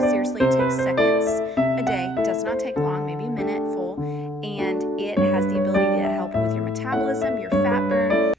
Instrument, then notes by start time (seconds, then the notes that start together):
grand piano
Already playing: B3 D4 G4
0.03 D5
0.40 C3 C5
0.59 B4
0.79 C5
0.97 A3 E4 A4 D5
1.27 E5
1.57 C3 E5
1.87 F#5
2.17 A3 E4 A4 E5
2.47 C5
2.76 D3 A4
3.38 A3 D4 G4
3.97 D3
4.58 A3 D4 F#4
5.17 G2 C#5
5.36 B4
5.55 C#5
5.74 G3 D4 G4 D5
6.04 E5
6.34 A2 E5
6.92 A3 C#4 E4 F#5
7.22 E5
7.52 G2 C#5
7.71 B4
7.91 C#5
8.10 A3 C#4 E4 D5